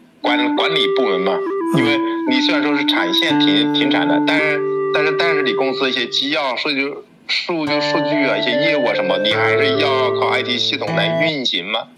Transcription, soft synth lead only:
0.23 0.59 D4 medium
0.57 1.48 G4 medium
1.46 1.51 E4 medium
1.46 1.62 G4 medium
1.60 2.28 E4 medium
2.26 2.98 D4 medium
2.97 3.30 E4 medium
3.31 4.40 D4 medium
4.39 6.53 G4 loud
7.68 8.13 D5 medium
8.12 8.52 E5 loud
8.52 8.96 D5 medium
8.94 9.35 C5 medium
9.33 9.76 A4 medium
9.75 10.51 G4 medium
10.91 11.27 E5 loud

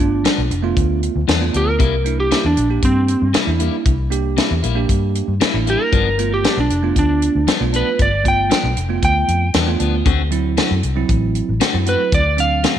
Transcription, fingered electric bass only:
0.00 0.25 G1 medium
0.38 0.48 B1 medium
0.50 0.71 F1 loud
0.77 1.08 D2 medium
1.16 1.26 D2 medium
1.28 1.51 E2 medium
1.54 1.77 D2 medium
1.80 2.31 C2 medium
2.45 2.55 E2 medium
2.57 2.78 A#1 medium
2.83 3.14 G2 medium
3.22 3.32 G2 medium
3.35 muted fingered electric bass stroke soft
3.47 3.68 E2 medium
3.86 4.38 C2 medium
4.51 4.61 E2 medium
4.64 4.84 A#1 medium
4.89 5.20 G2 medium
5.28 5.38 G2 medium
5.41 muted fingered electric bass stroke soft
5.54 5.75 A1 medium
5.93 6.44 G1 medium
6.57 6.68 B1 medium
6.70 6.91 F1 medium
6.96 7.27 D2 medium
7.35 7.45 D2 medium
7.61 7.81 B1 medium
8.00 8.51 G1 medium
8.64 8.74 B1 medium
8.77 8.97 F1 medium
9.03 9.23 D2 medium
9.28 9.51 F2 medium
9.54 9.77 E2 medium
9.80 10.03 D2 medium
10.06 10.57 D2 medium
10.71 10.81 F#2 medium
10.84 11.04 C2 medium
11.09 11.40 A1 medium
11.49 11.59 A1 medium
11.74 11.94 F#2 medium
12.12 12.64 D2 medium

